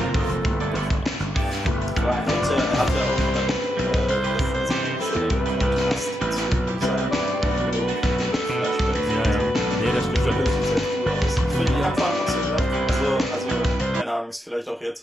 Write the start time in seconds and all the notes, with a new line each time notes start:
Already playing: A#3 F4 G#4 A#4 C5
0.00 F1 C4 F4 A#4 F5
0.14 G1 A#3 C4 F4 G#4 A4 A#4 C5 D#5, kick, open hi-hat, high conga
0.29 F1, muted clean electric guitar stroke, closed hi-hat, high conga
0.44 G1 A3 E4 G4 A4, muted clean electric guitar stroke, kick, closed hi-hat, muted conga
0.52 B4
0.60 B3 E4 A4 D5, closed hi-hat
0.74 G1 B3 E4 A4, closed hi-hat, muted conga
0.78 D5
0.90 muted clean electric guitar stroke, kick, closed hi-hat
1.06 snare, high conga
1.20 G1, muted clean electric guitar stroke, closed hi-hat
1.35 G2 B3 E4 A4 D5 G5, kick, closed hi-hat
1.51 muted clean electric guitar stroke, snare, closed hi-hat
1.65 G1 A3 E4 G4 B4 E5, muted clean electric guitar stroke, kick, closed hi-hat, muted conga, low conga
1.81 muted clean electric guitar stroke, closed hi-hat
1.96 A1 B3 E4 A4 D5 F#5, kick, closed hi-hat
2.12 B3 E4 A4 D5 G5, closed hi-hat
2.26 G1 G3 D4 F4 B4 D5 F5, muted clean electric guitar stroke, snare, high conga
2.42 F1 G5, muted clean electric guitar stroke
2.56 A1 G3 D4 F4 B4 D5 B5, snare, high conga
2.71 B1, muted clean electric guitar stroke, snare, high conga
2.86 C2 G3 C4 E4 G4 C5, muted clean electric guitar stroke, kick, crash
3.01 G3 C4 E4 B4, closed hi-hat
3.16 C2 G3 C4 E4 B4, kick, snare, closed hi-hat, muted conga
3.31 muted clean electric guitar stroke, snare, closed hi-hat
3.48 B4, snare, high conga
3.62 muted clean electric guitar stroke, closed hi-hat
3.76 B1 G3 C4 E4 B4, closed hi-hat
3.92 G3 E4 B4, muted clean electric guitar stroke, kick, snare, closed hi-hat
4.08 C2 C5, muted clean electric guitar stroke, closed hi-hat, muted conga
4.23 E3 G3 C4 E4 G4 B4, closed hi-hat
4.39 C2 G3 B3 C4 E4 B4, kick, closed hi-hat, low conga
4.54 C5, muted clean electric guitar stroke, closed hi-hat
4.69 C3 E3 G3 C4 D#4 G4 C5, muted clean electric guitar stroke, snare, high conga
4.76 E4
4.85 G3 C4 E4 C5, closed hi-hat
5.00 G3 C4 E4 A4 B4, open hi-hat
5.14 E2, muted clean electric guitar stroke, closed hi-hat, high conga
5.29 C2 G3 B3 C4 E4 A4 B4, muted clean electric guitar stroke, kick, closed hi-hat
5.37 B4
5.46 G3 C4 E4 B4, closed hi-hat
5.60 C2 G3 C4 E4 B4, kick, closed hi-hat, muted conga
5.76 muted clean electric guitar stroke, snare, closed hi-hat
5.91 snare, high conga
6.06 muted clean electric guitar stroke, closed hi-hat
6.21 A1 G3 C4 E4 B4, closed hi-hat
6.36 E3 C4 G4, muted clean electric guitar stroke, snare, closed hi-hat
6.51 B1, muted clean electric guitar stroke, kick, closed hi-hat, muted conga, low conga
6.67 E3 C4 G4, muted clean electric guitar stroke, closed hi-hat
6.81 C2 G3 B3 C4 E4 B4, closed hi-hat
6.95 G3 C4 E4 B4, closed hi-hat
7.11 F#3 G3 B3 C4 D4 E4 B4 D5 G5, muted clean electric guitar stroke, snare, high conga
7.27 muted clean electric guitar stroke, closed hi-hat
7.42 B1 A3 B3 D4 F#4 B4, kick, open hi-hat
7.57 A3 D4 F#4 B4, closed hi-hat, high conga
7.72 B4, muted clean electric guitar stroke, closed hi-hat
7.88 A3 D4 F#4 B4, closed hi-hat
8.03 B1 A3 D4 F#4 B4, kick, snare, closed hi-hat, muted conga
8.18 snare, closed hi-hat
8.28 B4
8.32 A4, muted slap bass stroke, snare, high conga
8.49 B2, muted clean electric guitar stroke, closed hi-hat
8.63 A3 D4 F#4 B4, closed hi-hat
8.79 C2 F#3 D4 A4, muted clean electric guitar stroke, kick, snare, closed hi-hat
8.92 D2 B4, muted clean electric guitar stroke, closed hi-hat, muted conga
9.08 F#3 A3 D4 F#4 A4 B4, closed hi-hat
9.24 D2 A3 B3 D4 F#4 B4, kick, closed hi-hat, low conga
9.39 B4, muted clean electric guitar stroke, closed hi-hat
9.54 B1 F#3 A3 B3 D4 F#4 A4 B4, muted clean electric guitar stroke, snare, high conga
9.69 A3 D4 F#4 D5, snare, closed hi-hat
9.84 F#1 A3 D4 F#4 A4 B4, open hi-hat
10.00 muted clean electric guitar stroke, closed hi-hat, high conga
10.14 G1 G3 B3 D4 F#4 B4, muted clean electric guitar stroke, kick, closed hi-hat
10.29 G3 D4 F#4 B4, closed hi-hat
10.45 G1 G3 D4 F#4 B4, kick, snare, closed hi-hat, muted conga
10.60 muted clean electric guitar stroke, snare, closed hi-hat
10.77 snare, high conga
10.90 muted clean electric guitar stroke, closed hi-hat
11.05 G1 G3 D4 F#4 B4, open hi-hat
11.21 G3 F#4 B4, muted clean electric guitar stroke, kick, snare, closed hi-hat
11.36 E1, muted clean electric guitar stroke, kick, closed hi-hat, muted conga, low conga
11.50 G3 F#4 B4, muted clean electric guitar stroke, closed hi-hat
11.65 F#1 G3 B3 D4 F#4 B4, kick, closed hi-hat
11.81 G3 D4 F#4 B4, closed hi-hat
11.96 G3 B3 D4 F#4 B4 D5, muted clean electric guitar stroke, snare, high conga
12.11 muted clean electric guitar stroke, snare, closed hi-hat
12.26 B1 G3 D4 F#4 B4, open hi-hat
12.42 muted clean electric guitar stroke, closed hi-hat, high conga
12.58 C2 G3 C4 E4 G4 C5, muted clean electric guitar stroke, kick, closed hi-hat
12.72 B3 E4 G4 B4, closed hi-hat
12.88 C2 B3 E4 G4 B4, kick, snare, closed hi-hat, muted conga
13.04 closed hi-hat
13.15 A#4
13.20 B4, snare, high conga
13.34 muted clean electric guitar stroke, closed hi-hat
13.48 B1 B3 E4 G4 B4, closed hi-hat
13.64 G3 E4 B4, muted clean electric guitar stroke, kick, snare, closed hi-hat
13.80 C2 C5, muted clean electric guitar stroke, closed hi-hat, muted conga
13.94 E3 B3 C4 E4 G4 B4, closed hi-hat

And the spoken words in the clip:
eigentlich viel besser aus. Aber er, kriegt ja, er hat ja auch dann, äh, das ist, ist ja dann Kontrast zu seinem Look in den Flashbacks. Ja, ja. So. Nee, das stimmt ich finde, Das sieht sehr cool aus. Ich, find, ja. ich habe vor allem auch so gedacht, also, also, keine Ahnung, ist vielleicht auch jetzt